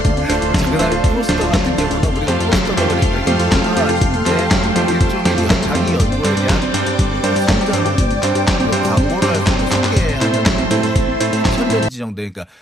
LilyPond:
<<
  \new Staff \with { instrumentName = "String machine" } { \time 4/4 \key f \lydian \tempo 4 = 121 << { <d'' f'' c'''>1 | <g'' c'''>1~ | <g'' c'''>1 | <d'' g'' d'''>1~ |
<d'' g'' d'''>1 | <e'' a'' e'''>1 | } \\ { a'1 | a'1~ | a'1 | c''1~ |
c''1~ | c''1 | } >> }
  \new Staff \with { instrumentName = "Electric grand piano" } { \time 4/4 \key f \lydian r8 <a d' f' c''>4 <a d' f' c''>4 <a d' f' c''>4 <a d' f' c''>8 | r8 <a f' g' c''>4 <a f' g' c''>4 <a f' g' c''>4 <a f' g' c''>8 | r8 <a f' g' c''>4 <a f' g' c''>4 <a f' g' c''>4 <a f' g' c''>8 | r8 <g c' d' c''>4 <g c' d' c''>4 <g c' d' c''>4 <g c' d' c''>8 |
r8 <g c' d' c''>4 <g c' d' c''>4 <g c' d' c''>4 <g c' d' c''>8 | r8 <a c' e' c''>4 <a c' e' c''>4 <a c' e' c''>4 <a c' e' c''>8 | }
  \new Staff \with { instrumentName = "Synth arpeggio sound" } { \time 4/4 \key f \lydian a16 c'16 d'16 f'16 a16 c'16 d'16 f'16 a16 c'16 d'16 f'16 a16 c'16 d'16 f'16 | g16 a16 c'16 f'16 g16 a16 c'16 f'16 g16 a16 c'16 f'16 g16 a16 c'16 f'16 | g16 a16 c'16 f'16 g16 a16 c'16 f'16 g16 a16 c'16 f'16 g16 a16 c'16 f'16 | g16 c'16 d'16 g'16 g16 c'16 d'16 g'16 g16 c'16 d'16 g'16 g16 c'16 d'16 g'16 |
g16 c'16 d'16 g'16 g16 c'16 d'16 g'16 g16 c'16 d'16 g'16 g16 c'16 d'16 g'16 | a16 c'16 e'16 a'16 a16 c'16 e'16 a'16 a16 c'16 e'16 a'16 a16 c'16 e'16 a'16 | }
  \new Staff \with { instrumentName = "Analog synth bass" } { \clef bass \time 4/4 \key f \lydian d,8 d,,16 d,,16 d,8 d,,16 d,,16 d,16 r16 d,,16 d,,16 d,8 d,,16 d,,16 | f,,8 f,16 f,16 f,,8 f,16 f,16 f,,8 f,16 f,16 f,,16 r16 f,16 f,16 | f,,8 f,16 f,16 f,,8 f,16 f,16 f,,16 r16 f,16 f,16 f,,8 f,16 f,16 | g,,8 g,16 g,16 g,,8 g,16 g,16 g,,8 g,16 g,16 g,,16 r16 g,16 g,16 |
g,,8 g,16 g,16 g,,8 g,16 g,16 g,,16 r16 g,16 g,16 g,,8 g,16 g,16 | a,,8 a,16 a,16 a,,8 a,16 a,16 a,,8 a,16 a,16 a,,16 r16 a,16 a,16 | }
  \new DrumStaff \with { instrumentName = "Drums" } \drummode { \time 4/4 <hh bd>16 hh16 hh16 hh16 <hh bd sn>16 hh16 hh16 hh16 <hh bd>8 <hh sn>16 hh16 <hh bd sn>16 hh16 hh16 hh16 | <hh bd>16 hh16 <hc hh>16 hh16 <hc hh bd sn>16 hh16 hh16 hh16 <hh bd>8 hh16 hh16 <hc hh bd sn>16 hh16 hh16 hh16 | <hh bd>16 hh16 <hc hh>16 hh16 <hc hh bd sn>16 hh16 hh16 hh16 <hh bd>8 <hh sn>16 hh16 <hc hh bd sn>16 hh16 hh16 hh16 | <hh bd>16 hh16 <hc hh>16 hh16 <hc hh bd sn>16 hh16 hh16 hh16 <hh bd>8 hh16 hh16 <hc hh bd sn>16 hh16 hh16 hh16 |
<hh bd>16 hh16 <hc hh>16 hh16 <hc hh bd sn>16 hh16 hh16 hh16 <hh bd>16 hh16 <hh sn>16 hh16 <hc hh bd sn>16 hh16 <hc hh>16 <hc hh>16 | <hh bd>16 hh16 <hc hh>16 hh16 <hc hh bd sn>16 hh16 hh16 hh16 <hh bd>8 hh16 hh16 <hc hh bd sn>16 hh16 hh16 hh16 | }
>>